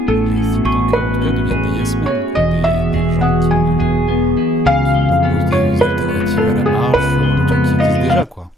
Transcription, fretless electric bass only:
0.08 A1
0.65 A1
1.51 A1
2.37 E1
2.94 E1
3.80 E1
4.66 C#2
5.09 F2
6.94 C#2
7.37 F2

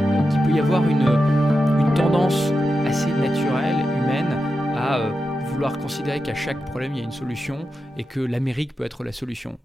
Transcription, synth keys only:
Already playing: G2 G3 A#3 D4
0.20 D3
0.63 A3
1.07 D5
1.28 D4
1.50 A3
1.87 D3
1.91 G3 A#3
1.99 D4

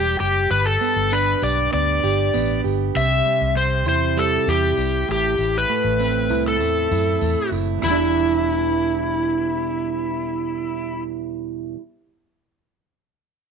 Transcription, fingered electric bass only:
Already playing: E1
0.20 F#1
0.51 G1
0.96 G1
1.42 B1
1.73 D2
2.04 G1
2.35 A1
2.65 G1
2.96 C2
3.41 C2
3.87 E2
4.47 E2
4.77 C2
5.09 A1
5.39 A1
5.84 A1
6.30 C2
6.61 E2
6.91 F#2
7.21 E2
7.51 F#1
7.82 E1

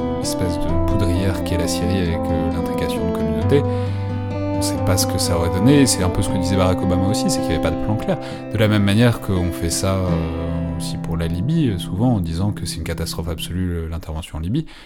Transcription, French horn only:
Already playing: B3
0.25 D4
0.70 E4
1.17 D4
1.26 E4
1.32 D4
1.43 C4
1.49 D4
1.65 C4
2.11 C4
2.55 B3
2.98 A3
3.42 B3
4.32 D4
4.75 C4
5.24 B3
5.86 C4
5.95 B3
6.03 A3
6.14 B3
6.22 C4

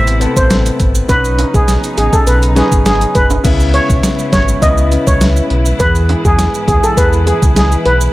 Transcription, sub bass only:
Already playing: A1
0.37 A1
0.80 G#1
1.09 B1
1.54 B1
1.97 A1
2.27 B1
2.72 G#1
3.15 F#1
3.45 C#2
3.90 B1
4.33 G#1
4.62 C#2
5.07 C#2
5.50 B1
5.80 E2
6.25 E2
6.68 D#2
6.97 E2
7.42 C#2
7.86 B1

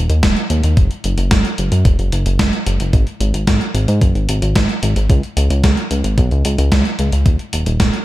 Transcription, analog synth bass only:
0.10 D#2
0.23 D#1
0.50 D#2
0.64 D#2
0.77 F#1
1.04 F#1
1.18 F#1
1.31 F#1
1.58 F#1
1.72 F#2
1.85 E1
1.99 F#1
2.13 F#1
2.26 F#1
2.39 F#1
2.67 F#1
2.80 F#1
2.93 G#1
3.20 G#1
3.34 G#1
3.47 G#1
3.74 G#1
3.88 G#2
4.02 F#1
4.15 G#1
4.29 G#1
4.42 G#1
4.56 G#1
4.83 G#1
4.96 G#1
5.10 C#2
5.37 C#2
5.50 C#2
5.64 C#2
5.91 C#2
6.04 G#1
6.18 B1
6.31 C#2
6.45 C#2
6.58 C#2
6.72 C#2
6.99 C#2
7.13 C#2
7.26 D#1
7.53 D#1
7.67 D#1
7.80 D#1

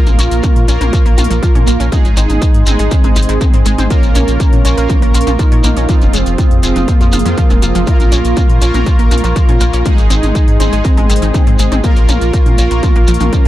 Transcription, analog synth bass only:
0.07 A#1
0.19 A#1
0.31 A#1
0.56 A#2
0.68 A#1
0.81 A#1
1.06 A#1
1.18 A#1
1.31 A#1
1.55 A#2
1.67 A#1
1.80 A#1
2.05 G#1
2.17 G#1
2.30 G#1
2.54 G#2
2.67 G#1
2.80 G#1
3.04 G#1
3.16 G#1
3.29 G#1
3.54 G#2
3.66 G#1
3.79 G#1
4.03 A#1
4.15 A#1
4.28 A#1
4.53 A#2
4.65 A#1
4.78 A#1
5.03 A#1
5.15 A#1
5.27 A#1
5.52 A#2
5.64 A#1
5.77 A#1
6.02 F1
6.14 F1
6.26 F1
6.51 F2
6.63 F1
6.76 F1
7.01 F2
7.13 F#1
7.26 F2
7.50 D#1
7.62 F1
7.75 F1
8.00 A#1
8.12 A#1
8.25 A#1
8.50 A#2
8.62 A#1
8.75 A#1
8.99 A#1
9.11 A#1
9.24 A#1
9.49 A#2
9.61 A#1
9.74 A#1
9.99 G#1
10.11 G#1
10.23 G#1
10.48 G#2
10.60 G#1
10.73 G#1
10.98 G#1
11.10 G#1
11.22 G#1
11.47 G#2
11.59 G#1
11.72 G#1
11.97 A#1
12.09 A#1
12.21 A#1
12.46 A#2
12.58 A#1
12.71 A#1
12.96 A#1
13.08 A#1
13.21 A#1

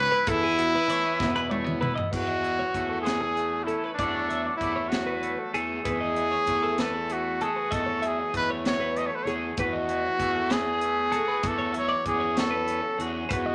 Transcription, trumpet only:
0.00 B4
0.29 E4
2.12 F#4
3.02 G#4
3.64 E4
3.94 D4
4.56 E4
4.89 F#4
5.84 G#4
6.80 A4
7.12 F#4
7.43 G#4
7.73 A4
8.07 G#4
8.37 B4
8.67 C#5
8.97 D#5
9.06 C#5
9.15 B4
9.24 C#5
9.60 F#4
10.52 G#4
11.47 A4
11.78 C#5
12.08 G#4
12.40 A4
13.33 F#4

